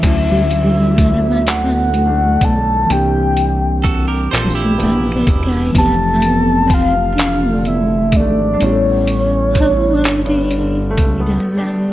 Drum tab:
CC |x-----|------|------|------|
HH |xxxxxx|xxxxxx|xxxxxx|xxxxxx|
CP |---x--|---x--|---x--|---x--|
BD |o-o--o|--o--o|o-o--o|--o--o|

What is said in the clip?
di sinar matamu. Tersimpan kekayaan batinmu. Oh, oh, Di dalam